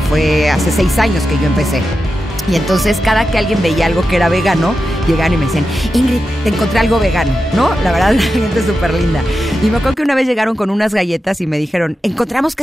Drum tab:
HH |o---o---o---o---|o-o-o-o-o-o-o-o-|o-o-o-o-o-o-o-o-|o-o-o-o-o-o-o-o-|
SD |----o-------o-o-|----o-------o---|----o-------o---|----o-------o---|
FT |---------------o|----------------|----------------|----------------|
BD |o-----o---------|o-----o-o-o---o-|o-----o-o-o---o-|------o-o-o---o-|

HH |o-o-o-o-o-o-o-o-|
SD |----o-------o---|
FT |----------------|
BD |o-----o-o-o---o-|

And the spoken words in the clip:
Fue hace seis años que yo empecé. Y entonces cada que alguien veía algo que era vegano, llegaban y me decían, Ingrid, te encontré algo vegano, ¿no? La verdad, la gente es súper linda. Y me acuerdo que una vez llegaron con unas galletas y me dijeron, encontramos que